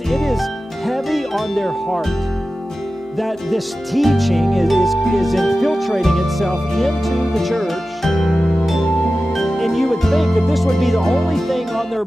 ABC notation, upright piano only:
X:1
M:3/4
L:1/8
Q:1/4=90
K:Gdor
V:1 name="Upright piano"
z6 | z6 | B,2 D [B,DG]3 | F,2 D [A,DF]3 |
E,2 C [B,CG]3 | A,2 C [A,CF]3 |]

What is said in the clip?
it is heavy on their heart that this teaching is, is, is infiltrating itself into the church and you would think that this would be the only thing on their